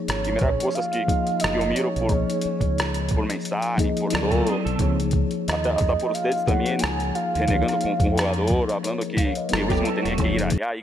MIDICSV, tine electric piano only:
0, 0, Header, 1, 2, 480
1, 0, Start_track
1, 0, Key_signature, 6, "major"
1, 0, Tempo, 674157
1, 1487, Time_signature, 4, 2, 24, 8
1, 7531, End_track
2, 0, Start_track
2, 0, Title_t, "Tine electric piano"
2, 0, Program_c, 0, 4
2, 0, Control_c, 0, 64, 127
2, 0, Note_on_c, 0, 53, 69
2, 0, Note_on_c, 0, 58, 68
2, 0, Note_on_c, 0, 63, 66
2, 0, Note_on_c, 0, 68, 67
2, 0, Note_on_c, 0, 73, 83
2, 358, Note_off_c, 0, 53, 0
2, 361, Note_off_c, 0, 58, 0
2, 364, Note_off_c, 0, 63, 0
2, 369, Note_off_c, 0, 68, 0
2, 373, Note_off_c, 0, 73, 0
2, 756, Note_on_c, 0, 53, 63
2, 763, Note_on_c, 0, 58, 55
2, 768, Note_on_c, 0, 63, 58
2, 777, Note_on_c, 0, 68, 54
2, 784, Note_on_c, 0, 75, 64
2, 1365, Note_off_c, 0, 53, 0
2, 1369, Note_off_c, 0, 58, 0
2, 1372, Note_off_c, 0, 63, 0
2, 1376, Note_off_c, 0, 68, 0
2, 1380, Note_off_c, 0, 75, 0
2, 1479, Note_on_c, 0, 53, 60
2, 1488, Note_on_c, 0, 58, 57
2, 1493, Note_on_c, 0, 63, 55
2, 1503, Note_on_c, 0, 68, 56
2, 1509, Note_on_c, 0, 73, 68
2, 2281, Note_off_c, 0, 53, 0
2, 2285, Note_off_c, 0, 58, 0
2, 2288, Note_off_c, 0, 63, 0
2, 2292, Note_off_c, 0, 68, 0
2, 2295, Note_off_c, 0, 73, 0
2, 2679, Note_on_c, 0, 53, 68
2, 2687, Note_on_c, 0, 58, 73
2, 2694, Note_on_c, 0, 63, 75
2, 2702, Note_on_c, 0, 68, 72
2, 2707, Note_on_c, 0, 75, 84
2, 2912, Note_off_c, 0, 53, 0
2, 2921, Note_on_c, 0, 53, 68
2, 2927, Note_off_c, 0, 58, 0
2, 2929, Note_on_c, 0, 59, 67
2, 2931, Note_off_c, 0, 63, 0
2, 2934, Note_on_c, 0, 64, 83
2, 2935, Note_off_c, 0, 68, 0
2, 2937, Note_off_c, 0, 75, 0
2, 2937, Control_c, 0, 64, 0
2, 2942, Note_on_c, 0, 69, 77
2, 2950, Note_on_c, 0, 74, 91
2, 2966, Note_on_c, 0, 54, 83
2, 2975, Note_off_c, 0, 53, 0
2, 3044, Control_c, 0, 64, 127
2, 3332, Note_off_c, 0, 59, 0
2, 3334, Note_off_c, 0, 64, 0
2, 3338, Note_off_c, 0, 69, 0
2, 3342, Note_off_c, 0, 74, 0
2, 3350, Note_off_c, 0, 54, 0
2, 3400, Note_on_c, 0, 52, 55
2, 3409, Note_on_c, 0, 58, 66
2, 3415, Note_on_c, 0, 63, 64
2, 3417, Control_c, 0, 64, 0
2, 3424, Note_on_c, 0, 68, 67
2, 3430, Note_on_c, 0, 73, 81
2, 3448, Note_on_c, 0, 53, 79
2, 3454, Note_off_c, 0, 52, 0
2, 3553, Control_c, 0, 64, 127
2, 4206, Note_off_c, 0, 58, 0
2, 4209, Note_off_c, 0, 63, 0
2, 4213, Note_off_c, 0, 68, 0
2, 4216, Note_off_c, 0, 73, 0
2, 4225, Note_off_c, 0, 53, 0
2, 4602, Note_on_c, 0, 53, 64
2, 4609, Note_on_c, 0, 58, 59
2, 4618, Note_on_c, 0, 63, 54
2, 4624, Note_on_c, 0, 68, 58
2, 4631, Note_on_c, 0, 73, 69
2, 5209, Note_off_c, 0, 53, 0
2, 5212, Note_off_c, 0, 58, 0
2, 5216, Note_off_c, 0, 63, 0
2, 5219, Note_off_c, 0, 68, 0
2, 5223, Note_off_c, 0, 73, 0
2, 5319, Note_on_c, 0, 53, 60
2, 5327, Note_on_c, 0, 58, 53
2, 5334, Note_on_c, 0, 63, 59
2, 5343, Note_on_c, 0, 68, 57
2, 5350, Note_on_c, 0, 73, 62
2, 6121, Note_off_c, 0, 53, 0
2, 6125, Note_off_c, 0, 58, 0
2, 6128, Note_off_c, 0, 63, 0
2, 6132, Note_off_c, 0, 68, 0
2, 6136, Note_off_c, 0, 73, 0
2, 6293, Note_on_c, 0, 73, 56
2, 6297, Note_on_c, 0, 70, 45
2, 6518, Note_off_c, 0, 73, 0
2, 6520, Note_off_c, 0, 70, 0
2, 6535, Note_on_c, 0, 77, 65
2, 6539, Note_on_c, 0, 73, 52
2, 6656, Note_off_c, 0, 77, 0
2, 6659, Note_off_c, 0, 73, 0
2, 6666, Note_on_c, 0, 75, 58
2, 6671, Note_on_c, 0, 71, 50
2, 6759, Note_on_c, 0, 54, 72
2, 6766, Note_on_c, 0, 59, 69
2, 6774, Note_on_c, 0, 64, 73
2, 6777, Control_c, 0, 64, 0
2, 6783, Note_on_c, 0, 69, 77
2, 6790, Note_on_c, 0, 73, 77
2, 6879, Control_c, 0, 64, 127
2, 6891, Note_off_c, 0, 75, 0
2, 6893, Note_off_c, 0, 71, 0
2, 7167, Note_off_c, 0, 54, 0
2, 7170, Note_off_c, 0, 59, 0
2, 7174, Note_off_c, 0, 64, 0
2, 7179, Note_off_c, 0, 69, 0
2, 7182, Note_off_c, 0, 73, 0
2, 7241, Note_on_c, 0, 53, 75
2, 7248, Note_on_c, 0, 58, 64
2, 7257, Control_c, 0, 64, 0
2, 7257, Note_on_c, 0, 63, 63
2, 7264, Note_on_c, 0, 68, 61
2, 7271, Note_on_c, 0, 73, 79
2, 7360, Control_c, 0, 64, 127
2, 7531, Note_off_c, 0, 53, 0
2, 7531, Note_off_c, 0, 58, 0
2, 7531, Note_off_c, 0, 63, 0
2, 7531, Note_off_c, 0, 68, 0
2, 7531, Note_off_c, 0, 73, 0
2, 7531, End_track
0, 0, End_of_file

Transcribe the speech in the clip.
que mirar cosas que, que yo miro por, por mensaje, por todo, hasta, hasta por ustedes también, renegando con, con o jogador, hablando que, que o Wilson tenía que ir allá y